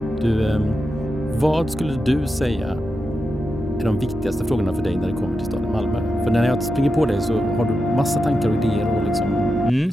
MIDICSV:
0, 0, Header, 1, 3, 480
1, 0, Start_track
1, 0, Tempo, 500000
1, 9310, End_track
2, 0, Start_track
2, 0, Title_t, "Analog synth pad"
2, 0, Program_c, 0, 89
2, 0, Note_on_c, 0, 58, 67
2, 0, Note_on_c, 0, 62, 61
2, 0, Note_on_c, 0, 67, 59
2, 0, Note_on_c, 0, 72, 59
2, 1818, Note_on_c, 0, 43, 67
2, 1827, Note_off_c, 0, 62, 0
2, 2654, Note_on_c, 0, 63, 72
2, 2918, Note_on_c, 0, 65, 64
2, 3610, Note_off_c, 0, 72, 0
2, 3764, Note_off_c, 0, 67, 0
2, 5251, Note_on_c, 0, 77, 74
2, 9088, Note_on_c, 0, 62, 76
2, 9310, Note_off_c, 0, 43, 0
2, 9310, Note_off_c, 0, 58, 0
2, 9310, Note_off_c, 0, 62, 0
2, 9310, Note_off_c, 0, 63, 0
2, 9310, Note_off_c, 0, 65, 0
2, 9310, Note_off_c, 0, 77, 0
2, 9310, End_track
3, 0, Start_track
3, 0, Title_t, "Synth drone"
3, 0, Program_c, 1, 95
3, 0, Note_on_c, 1, 31, 63
3, 0, Note_on_c, 1, 38, 69
3, 9310, Note_off_c, 1, 31, 0
3, 9310, Note_off_c, 1, 38, 0
3, 9310, End_track
0, 0, End_of_file